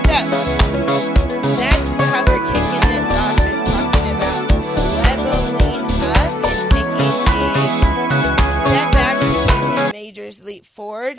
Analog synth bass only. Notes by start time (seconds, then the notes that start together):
0.04 C#2
0.32 C#3
0.46 C#2
0.60 C#2
0.88 C#3
1.16 C#2
1.43 C#3
1.57 C#2
1.71 C#2
1.99 C#3
2.27 D2
2.54 D1
2.83 D2
3.10 D1
3.38 D2
3.66 D1
3.80 D2
3.94 D2
4.21 D1
4.50 D2
4.77 D1
4.91 D2
5.04 D2
5.33 D1
5.60 D2
5.88 D1
6.02 D2
6.16 D2
6.44 D1
6.71 C#2
6.99 C#3
7.26 C#2
7.55 C#3
7.82 C#2
8.10 C#3
8.24 C#2
8.39 C#2
8.66 C#3
8.93 C#2
9.21 C#3
9.35 C#2
9.49 C#2
9.77 C#3